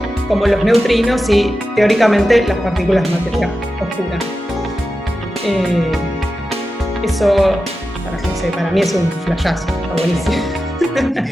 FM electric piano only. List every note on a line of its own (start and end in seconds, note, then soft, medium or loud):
0.00 1.32 B3 medium
0.00 1.32 C#4 medium
0.00 1.32 D#4 medium
0.00 1.33 F#4 medium
1.32 1.72 B3 medium
1.32 1.72 C#4 medium
1.32 1.72 D#4 medium
1.32 1.72 F#4 medium
1.89 2.10 B3 medium
1.89 2.10 C#4 medium
1.89 2.10 D#4 medium
1.89 2.10 F#4 medium
2.18 2.97 B3 medium
2.18 2.97 C#4 medium
2.18 2.97 D#4 medium
2.18 2.97 F#4 medium
3.33 4.04 A#3 medium
3.33 4.04 C#4 medium
3.33 4.04 F4 medium
3.33 4.04 G#4 medium
4.20 4.41 A#3 medium
4.20 4.41 C#4 medium
4.20 4.41 F4 medium
4.20 4.41 G#4 medium
4.49 5.27 A#3 medium
4.49 5.28 C#4 medium
4.49 5.28 F4 medium
4.49 4.57 G4 medium
4.56 5.31 G#4 medium
5.93 6.33 A#3 medium
5.93 6.33 C#4 medium
5.93 6.33 F4 medium
5.93 6.33 G#4 medium
6.50 6.71 A#3 medium
6.50 6.71 C#4 medium
6.50 6.72 F4 medium
6.50 6.72 G#4 medium
6.79 7.58 A#3 medium
6.79 7.58 C#4 medium
6.79 7.58 F4 medium
6.79 7.59 G#4 medium
8.24 9.02 C#4 medium
8.24 9.03 D#4 medium
8.24 9.03 F#4 medium
8.24 9.03 A#4 medium
9.68 10.24 C#4 medium
9.68 10.25 D#4 medium
9.68 10.25 F#4 medium
9.68 10.26 A#4 medium
10.26 11.11 C#4 medium
10.26 11.11 D#4 medium
10.26 11.11 F#4 medium
10.26 11.11 A#4 medium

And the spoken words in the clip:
como los neutrinos y teóricamente las partículas de materia oscura. Eh, eso, para, no sé, para mí es un flashazo, está buenísimo.